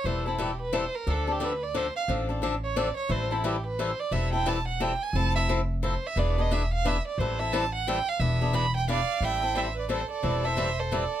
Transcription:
X:1
M:3/4
L:1/16
Q:"Swing" 1/4=177
K:Am
V:1 name="Violin"
c2 E2 G2 B2 c2 _B2 | A2 G2 B2 d2 c2 f2 | z6 ^c2 d2 c2 | c2 E2 G2 B2 c2 d2 |
e2 g2 a2 ^f2 g2 ^g2 | a2 e2 z4 c2 e2 | d2 ^d2 e2 f2 e2 =d2 | c2 e2 a2 ^f2 g2 =f2 |
e4 b2 g2 f4 | g4 e2 d2 c2 d2- | d2 e4 c2 d4 |]
V:2 name="Violin"
z12 | z12 | z12 | z12 |
z12 | z12 | z12 | z12 |
z8 d4 | e4 c2 B2 A2 A2- | A2 c4 A2 A4 |]
V:3 name="Steel-string acoustic guitar"
[E,G,CEA]2 [CEA]2 [E,G,CEA] z3 [E,G,CEA] z3 | [D,F,CDA]2 [CDA]2 [D,F,CDA] z3 [D,F,CDA] z3 | [D,F,CDA]2 [CDA]2 [D,F,CDA] z3 [D,F,CDA] z3 | [E,G,CEA]2 [CEA]2 [E,G,CEA] z3 [E,G,CEA] z3 |
[E,G,CEA]2 [CEA]2 [E,G,CEA] z3 [E,G,CEA] z3 | [F,CEA]2 [CEA]2 [F,CEA] z3 [F,CEA] z3 | [E,B,D^G]2 [B,DG]2 [E,B,DG] z3 [E,B,DG] z3 | [E,G,CEA]2 [CEA]2 [E,G,CEA] z3 [E,G,CEA] z3 |
[E,B,D^G]2 [B,DG]2 [E,B,DG] z3 [E,B,DG] z3 | [E,G,CEA]2 [CEA]2 [E,G,CEA] z3 [E,G,CEA] z3 | [E,G,CEA]2 [CEA]2 [E,G,CEA] z3 [E,G,CEA] z3 |]
V:4 name="Upright bass" clef=bass
E,,,12 | D,,12 | A,,,12 | A,,,12 |
E,,,12 | F,,,12 | E,,,12 | A,,,12 |
E,,,12 | A,,,12 | E,,,12 |]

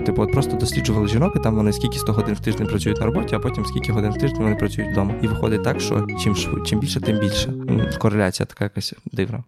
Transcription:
X:1
M:4/4
L:1/8
Q:"Swing" 1/4=186
K:Abdor
V:1 name="Tonewheel organ"
G G3 _F2 A A- | A6 z2 | B B2 A2 G2 G- | G =E2 E _E E2 z |
B B2 A2 G2 A- | A2 z =c3 z2 | d z6 z |]
V:2 name="Hollow-body jazz guitar"
z2 [_F,B,E] z4 z | z4 z [CFB] z [E,DGB] | z3 [G,=CE] z4 | z6 z [E,B,DG] |
z3 [G,=CE] z3 [_F,_C=DA] | z3 [G,=CE] z3 [F,_CE] | [F,CE] z6 z |]
V:3 name="Tonewheel organ" clef=bass
G,,,2 F,,,2 D,,4 | D,,2 C,,2 A,,,4 | E,,2 D,,2 A,,,2 =C,,2 | =B,,,2 _B,,,2 A,,,2 (3D,, =C,, A,,, |
E,,2 G,,2 A,,2 F,,2 | =E,,2 G,,2 A,,2 =C,2 | D,, z6 z |]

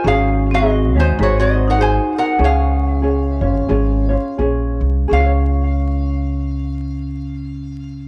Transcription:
X:1
M:4/4
L:1/16
Q:"Swing" 1/4=90
K:Db
V:1 name="Resonator guitar played with a steel bar"
[Af]3 [Ge]3 [Ec]2 [Gd] [Ge]2 [Bg] [ca]2 [Bg]2 | [Af]12 z4 | f16 |]
V:2 name="Ukulele"
[EGAd]4 [EGAd]2 [EGd]2 [EGAc]2 [EGc]2 [EGAc]4 | [DFAd]4 [DFAd]2 [DFd]2 [DFAd]2 [DFd]2 [DFAd]4 | [DFAd]16 |]
V:3 name="Vibraphone"
D3 C3 A,2 A, C2 E E2 E2 | D12 z4 | D16 |]
V:4 name="Upright bass" clef=bass
A,,,6 E,,2 A,,,8 | D,,6 A,,,2 A,,,4 B,,,2 C,,2 | D,,16 |]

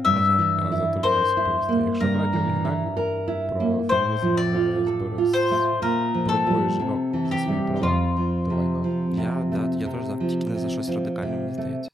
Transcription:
X:1
M:4/4
L:1/8
Q:1/4=61
K:F
V:1 name="Mandolin"
e2 c2 B3 z | c d2 c B A2 G | F6 z2 |]
V:2 name="Nylon-string guitar" clef=bass
(3G,, E, E (3B E B, (3G,, E, E (3B E B, | (3A,, F, F (3A F A, (3B,, F, [F,G,] (3C, E, [E,G,] | (3F,, F, C, (3F, C, A, (3C, F, C, (3F, C, A, |]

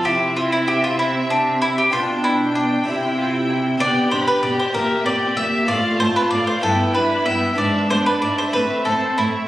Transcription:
X:1
M:6/8
L:1/16
Q:3/8=64
K:Cmix
V:1 name="Violin section"
e12 | g12 | [K:Gmix] g2 b2 g2 e2 g2 e2 | f2 a2 f2 g2 b2 g2 |
e2 d2 e2 e2 c2 e2 |]
V:2 name="Mandolin"
G2 F E G F E2 D2 E G | F2 E2 D2 z6 | [K:Gmix] d2 c B d c _B2 d2 e2 | d2 c B d c A2 B2 e2 |
d2 c B d c B2 A2 E2 |]
V:3 name="Violin section"
E6 C6 | D6 E2 F2 E2 | [K:Gmix] G12 | F6 E6 |
D6 C6 |]
V:4 name="Viola section"
C12 | D6 E6 | [K:Gmix] B,2 D2 B,2 _B,2 C2 B,2 | A,2 C2 A,2 B,2 D2 B,2 |
^G,2 B,2 G,2 A,2 C2 A,2 |]
V:5 name="Harpsichord"
[CE]12 | [DG]6 [EG]6 | [K:Gmix] [DG]6 [CE]6 | [A,CF]6 [B,DG]6 |
[B,E]6 [A,CE]6 |]
V:6 name="Harpsichord" clef=bass
C,12 | =B,,6 C,6 | [K:Gmix] B,,2 B,,2 B,,2 _B,,2 B,,2 B,,2 | A,,2 A,,2 A,,2 G,,2 G,,2 G,,2 |
^G,,2 G,,2 G,,2 A,,2 A,,2 A,,2 |]
V:7 name="Cello section" clef=bass
C,12 | =B,,6 C,6 | [K:Gmix] B,,2 B,,2 B,,2 _B,,2 B,,2 B,,2 | A,,2 A,,2 A,,2 G,,2 G,,2 G,,2 |
^G,,2 G,,2 G,,2 A,,2 A,,2 A,,2 |]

